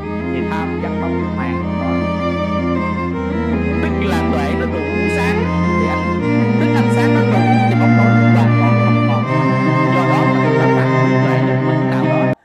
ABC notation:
X:1
M:4/4
L:1/16
Q:1/4=78
K:Fdor
V:1 name="Cello"
A4 B2 c2 d6 c2 | B2 A2 G4 A4 c4 | B6 g2 f4 d4 | c6 B2 c4 z2 E2 |]
V:2 name="Cello"
E F E F E F E F E F E F E F E F | C =E C E C E C E _E F E F E F E F | D _C D C D C D C D C D C D C D C | E C E C E C E C E C E C E C E C |]
V:3 name="Cello" clef=bass
A, C A, C A, C A, C A, C A, C A, C A, C | G, B, G, B, G, B, G, B, F, A, F, A, F, A, F, A, | B, A, B, A, B, A, B, A, B, A, B, A, B, A, B, A, | E, G, E, G, E, G, E, G, E, G, E, G, E, G, E, G, |]
V:4 name="Cello" clef=bass
F,,16 | =E,,8 F,,8 | B,,16 | C,16 |]